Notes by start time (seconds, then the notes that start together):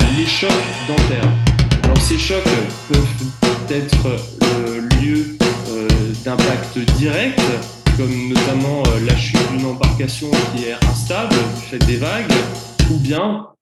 0.00 kick, crash
0.25 crash
0.49 snare, crash
0.73 crash
0.98 kick, snare
1.23 mid tom
1.47 kick
1.59 kick
1.71 kick
1.84 floor tom
1.96 kick, crash
2.21 open hi-hat
2.45 snare, open hi-hat
2.70 open hi-hat
2.93 kick, open hi-hat
3.18 open hi-hat
3.42 snare, open hi-hat
3.68 open hi-hat
3.93 kick, open hi-hat
4.17 open hi-hat
4.41 snare, open hi-hat
4.66 open hi-hat
4.91 kick, open hi-hat
5.15 open hi-hat
5.40 snare, open hi-hat
5.65 open hi-hat
5.90 kick, open hi-hat
6.14 open hi-hat
6.39 snare, open hi-hat
6.63 open hi-hat
6.88 kick, open hi-hat
7.13 open hi-hat
7.38 snare, open hi-hat
7.62 open hi-hat
7.86 kick, open hi-hat
8.11 open hi-hat
8.35 snare, open hi-hat
8.60 open hi-hat
8.85 kick, open hi-hat
9.10 kick, open hi-hat
9.34 snare, open hi-hat
9.59 open hi-hat
9.83 kick, open hi-hat
10.08 open hi-hat
10.32 snare, open hi-hat
10.57 open hi-hat
10.82 kick, open hi-hat
11.06 open hi-hat
11.31 snare, open hi-hat
11.56 open hi-hat
11.81 kick, open hi-hat
12.05 open hi-hat
12.30 snare, open hi-hat
12.55 open hi-hat
12.79 kick, open hi-hat
13.05 open hi-hat